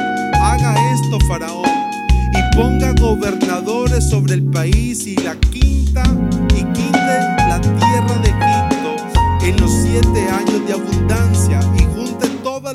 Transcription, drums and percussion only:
0.17 closed hi-hat soft
0.34 closed hi-hat medium
0.58 closed hi-hat soft
0.76 closed hi-hat medium
1.03 closed hi-hat medium
1.20 kick medium
1.20 closed hi-hat medium
1.48 closed hi-hat soft
1.66 snare loud
1.66 closed hi-hat medium
1.92 closed hi-hat soft
2.09 kick medium
2.09 closed hi-hat medium
2.34 snare soft
2.34 closed hi-hat soft
2.52 kick loud
2.52 closed hi-hat medium
2.79 closed hi-hat soft
2.97 kick medium
2.97 closed hi-hat medium
3.22 snare soft
3.22 closed hi-hat soft
3.41 snare loud
3.41 closed hi-hat medium
3.68 closed hi-hat soft
3.86 closed hi-hat medium
4.10 closed hi-hat soft
4.28 closed hi-hat medium
4.55 closed hi-hat medium
4.72 kick medium
4.72 closed hi-hat medium
5.00 closed hi-hat soft
5.17 snare loud
5.17 closed hi-hat medium
5.43 kick loud
5.43 closed hi-hat soft
5.61 kick medium
5.61 open hi-hat soft
5.87 closed hi-hat soft
6.05 kick loud
6.05 closed hi-hat medium
6.31 closed hi-hat soft
6.50 kick loud
6.50 closed hi-hat medium
6.75 snare soft
6.75 closed hi-hat soft
6.93 snare loud
6.93 closed hi-hat medium
7.21 closed hi-hat soft
7.38 closed hi-hat medium
7.63 closed hi-hat medium
7.81 closed hi-hat medium
8.08 closed hi-hat medium
8.25 kick medium
8.25 closed hi-hat medium
8.53 closed hi-hat medium
8.71 snare loud
8.71 closed hi-hat medium
8.98 closed hi-hat soft
9.15 kick medium
9.15 closed hi-hat medium
9.40 snare soft
9.40 closed hi-hat soft
9.58 kick loud
9.58 closed hi-hat medium
9.85 closed hi-hat soft
10.03 kick medium
10.03 closed hi-hat medium
10.28 snare soft
10.28 closed hi-hat soft
10.46 snare loud
10.46 closed hi-hat medium
10.74 closed hi-hat soft
10.92 closed hi-hat medium
11.16 closed hi-hat soft
11.34 closed hi-hat medium
11.61 closed hi-hat medium
11.78 kick medium
11.78 closed hi-hat medium
12.06 closed hi-hat soft
12.23 snare loud
12.23 closed hi-hat medium

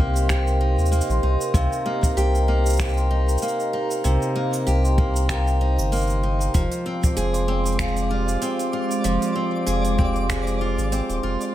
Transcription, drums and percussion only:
0.16 cabasa medium
0.29 finger snap medium
0.29 kick medium
0.29 cabasa medium
0.47 cabasa soft
0.79 cabasa soft
0.86 cabasa soft
0.92 cabasa medium
1.01 cabasa medium
1.10 cabasa soft
1.41 cabasa medium
1.54 kick loud
1.54 cabasa medium
1.72 cabasa soft
2.03 kick medium
2.03 cabasa medium
2.18 cabasa medium
2.35 cabasa soft
2.66 cabasa medium
2.70 cabasa medium
2.73 cabasa soft
2.77 finger snap medium
2.77 kick medium
2.77 cabasa soft
2.89 cabasa soft
2.93 cabasa soft
2.97 cabasa soft
3.29 cabasa medium
3.38 cabasa medium
3.42 cabasa medium
3.48 cabasa soft
3.60 cabasa soft
3.91 cabasa medium
4.04 cabasa medium
4.22 cabasa soft
4.53 cabasa medium
4.67 cabasa medium
4.85 cabasa soft
4.98 kick loud
5.16 cabasa medium
5.29 finger snap medium
5.29 kick medium
5.29 cabasa medium
5.47 cabasa soft
5.79 cabasa medium
5.92 cabasa medium
5.95 cabasa soft
5.98 cabasa soft
6.01 cabasa soft
6.03 cabasa soft
6.07 cabasa soft
6.10 cabasa soft
6.41 cabasa medium
6.54 kick loud
6.54 open hi-hat medium
6.54 cabasa medium
6.72 open hi-hat soft
6.72 cabasa soft
7.03 kick loud
7.03 cabasa medium
7.17 open hi-hat medium
7.17 cabasa medium
7.34 open hi-hat soft
7.34 cabasa soft
7.66 open hi-hat soft
7.66 cabasa medium
7.72 open hi-hat soft
7.79 finger snap medium
7.79 kick medium
7.79 open hi-hat medium
7.79 cabasa medium
7.88 open hi-hat soft
7.97 open hi-hat soft
7.97 cabasa soft
8.28 open hi-hat soft
8.28 cabasa medium
8.42 open hi-hat medium
8.42 cabasa medium
8.59 open hi-hat soft
8.59 cabasa soft
8.91 open hi-hat soft
8.91 cabasa medium
9.04 open hi-hat medium
9.04 cabasa medium
9.22 open hi-hat soft
9.22 cabasa soft
9.67 open hi-hat medium
9.67 cabasa medium
9.85 open hi-hat soft
9.85 cabasa soft
9.99 kick loud
10.16 open hi-hat soft
10.29 finger snap medium
10.29 kick medium
10.29 open hi-hat medium
10.29 cabasa medium
10.47 open hi-hat soft
10.47 cabasa soft
10.78 open hi-hat soft
10.78 cabasa medium
10.92 open hi-hat medium
10.92 cabasa medium
11.10 open hi-hat soft
11.10 cabasa soft
11.41 open hi-hat soft
11.41 cabasa medium

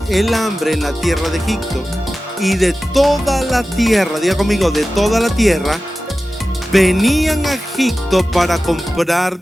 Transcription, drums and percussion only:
0.06 tambourine soft
0.13 cross-stick medium
0.13 open hi-hat loud
0.28 tambourine medium
0.28 high woodblock medium
0.36 clap loud
0.36 tambourine medium
0.50 tambourine soft
0.58 open hi-hat medium
0.73 kick loud
0.73 closed hi-hat medium
0.73 tambourine medium
0.81 closed hi-hat medium
0.81 tambourine medium
0.95 tambourine soft
1.03 kick loud
1.03 open hi-hat loud
1.03 high woodblock medium
1.17 clap medium
1.17 closed hi-hat medium
1.17 tambourine medium
1.26 clap loud
1.40 kick medium
1.40 closed hi-hat medium
1.40 tambourine soft
1.48 open hi-hat medium
1.62 cross-stick medium
1.62 closed hi-hat soft
1.62 tambourine medium
1.70 kick loud
1.70 closed hi-hat medium
1.70 tambourine medium
1.85 tambourine soft
1.93 cross-stick medium
1.93 open hi-hat loud
2.07 tambourine medium
2.15 clap loud
2.29 tambourine soft
2.37 cross-stick medium
2.37 open hi-hat medium
2.52 kick loud
2.52 closed hi-hat medium
2.52 tambourine medium
2.60 closed hi-hat medium
2.60 tambourine medium
2.74 tambourine soft
2.82 kick loud
2.82 open hi-hat loud
2.82 high woodblock medium
2.97 closed hi-hat medium
2.97 tambourine medium
3.05 clap loud
3.05 tambourine medium
3.19 kick medium
3.19 closed hi-hat medium
3.19 tambourine soft
3.19 high woodblock medium
3.27 open hi-hat medium
3.41 cross-stick medium
3.41 closed hi-hat soft
3.41 tambourine medium
3.49 kick loud
3.49 closed hi-hat medium
3.49 tambourine medium
3.64 tambourine soft
3.72 cross-stick medium
3.72 open hi-hat loud
3.86 tambourine medium
3.86 high woodblock medium
3.94 clap loud
4.09 tambourine soft
4.17 open hi-hat medium
4.31 kick loud
4.31 closed hi-hat medium
4.31 tambourine medium
4.39 closed hi-hat medium
4.39 tambourine medium
4.53 tambourine soft
4.61 kick loud
4.61 open hi-hat loud
4.61 high woodblock medium
4.76 clap medium
4.76 closed hi-hat medium
4.76 tambourine medium
4.84 clap loud
4.84 tambourine medium
4.98 closed hi-hat medium
4.98 tambourine soft
5.06 open hi-hat medium
5.21 cross-stick medium
5.21 closed hi-hat soft
5.21 tambourine medium
5.29 kick loud
5.29 closed hi-hat medium
5.29 tambourine medium
5.43 tambourine soft
5.51 cross-stick medium
5.51 open hi-hat loud
5.65 tambourine medium
5.73 clap loud
5.88 tambourine soft
5.96 open hi-hat loud
6.10 kick loud
6.10 closed hi-hat medium
6.10 tambourine medium
6.18 closed hi-hat medium
6.18 tambourine medium
6.32 tambourine soft
6.40 kick loud
6.40 open hi-hat loud
6.40 high woodblock medium
6.55 closed hi-hat medium
6.55 tambourine medium
6.63 clap loud
6.63 tambourine medium
6.77 kick medium
6.77 closed hi-hat medium
6.77 tambourine soft
6.77 high woodblock medium
6.85 open hi-hat loud
6.99 cross-stick medium
6.99 closed hi-hat soft
6.99 tambourine medium
7.07 kick loud
7.07 closed hi-hat medium
7.07 tambourine medium
7.22 tambourine soft
7.30 cross-stick medium
7.30 open hi-hat loud
7.44 tambourine medium
7.44 high woodblock medium
7.52 clap loud
7.67 tambourine soft
7.75 cross-stick medium
7.75 open hi-hat loud
7.89 kick loud
7.89 closed hi-hat medium
7.89 tambourine medium
7.97 closed hi-hat medium
7.97 tambourine medium
8.11 tambourine soft
8.19 kick loud
8.19 open hi-hat loud
8.19 high woodblock medium
8.34 clap medium
8.34 closed hi-hat medium
8.34 tambourine medium
8.42 clap loud
8.42 tambourine medium
8.56 kick medium
8.56 closed hi-hat medium
8.56 tambourine soft
8.64 open hi-hat loud
8.79 cross-stick medium
8.79 closed hi-hat soft
8.79 tambourine medium
8.87 kick loud
8.87 closed hi-hat medium
8.87 tambourine medium

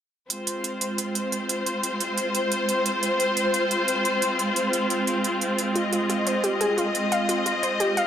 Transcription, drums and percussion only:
0.30 closed hi-hat medium
0.47 closed hi-hat medium
0.64 closed hi-hat medium
0.81 closed hi-hat medium
0.98 closed hi-hat medium
1.15 closed hi-hat medium
1.32 closed hi-hat medium
1.49 closed hi-hat loud
1.66 closed hi-hat medium
1.83 closed hi-hat medium
2.00 closed hi-hat medium
2.18 closed hi-hat medium
2.35 closed hi-hat medium
2.52 closed hi-hat loud
2.69 closed hi-hat medium
2.86 closed hi-hat medium
3.03 closed hi-hat medium
3.20 closed hi-hat medium
3.37 closed hi-hat medium
3.54 closed hi-hat medium
3.71 closed hi-hat medium
3.88 closed hi-hat medium
4.05 closed hi-hat medium
4.22 closed hi-hat medium
4.39 closed hi-hat medium
4.56 closed hi-hat medium
4.73 closed hi-hat medium
4.90 closed hi-hat medium
5.07 closed hi-hat medium
5.24 closed hi-hat medium
5.41 closed hi-hat medium
5.58 closed hi-hat medium
5.76 closed hi-hat medium
5.93 closed hi-hat medium
6.10 closed hi-hat medium
6.27 closed hi-hat medium
6.44 closed hi-hat medium
6.61 closed hi-hat medium
6.78 closed hi-hat medium
6.95 closed hi-hat medium
7.12 closed hi-hat medium
7.29 closed hi-hat medium
7.46 closed hi-hat medium
7.63 closed hi-hat medium
7.80 closed hi-hat medium
7.97 closed hi-hat medium

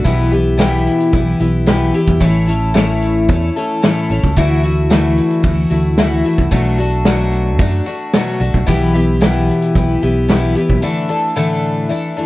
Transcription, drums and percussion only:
0.05 kick medium
0.05 closed hi-hat soft
0.33 closed hi-hat soft
0.60 snare medium
0.60 closed hi-hat soft
0.87 closed hi-hat medium
1.00 closed hi-hat soft
1.13 kick medium
1.13 closed hi-hat medium
1.40 closed hi-hat medium
1.67 snare medium
1.67 closed hi-hat soft
1.94 closed hi-hat medium
2.08 kick medium
2.21 kick medium
2.21 closed hi-hat medium
2.48 closed hi-hat medium
2.75 snare medium
2.75 closed hi-hat medium
3.02 closed hi-hat medium
3.29 kick medium
3.29 closed hi-hat medium
3.56 closed hi-hat medium
3.83 snare medium
3.83 closed hi-hat medium
4.11 closed hi-hat medium
4.24 kick medium
4.37 kick medium
4.37 closed hi-hat soft
4.64 closed hi-hat medium
4.91 snare medium
4.91 closed hi-hat soft
5.17 closed hi-hat medium
5.30 closed hi-hat medium
5.43 kick medium
5.43 closed hi-hat soft
5.70 closed hi-hat medium
5.98 snare medium
5.98 closed hi-hat soft
6.25 closed hi-hat medium
6.38 kick medium
6.51 kick medium
6.51 closed hi-hat soft
6.78 closed hi-hat medium
7.05 snare loud
7.05 closed hi-hat medium
7.32 closed hi-hat medium
7.59 kick medium
7.59 closed hi-hat medium
7.86 closed hi-hat medium
8.13 snare medium
8.13 closed hi-hat medium
8.41 closed hi-hat medium
8.54 kick medium
8.68 kick medium
8.68 closed hi-hat soft
8.96 closed hi-hat medium
9.22 snare medium
9.22 closed hi-hat soft
9.49 closed hi-hat medium
9.62 closed hi-hat soft
9.75 kick medium
9.75 closed hi-hat soft
10.02 closed hi-hat medium
10.29 snare medium
10.29 closed hi-hat soft
10.56 closed hi-hat medium
10.70 kick medium

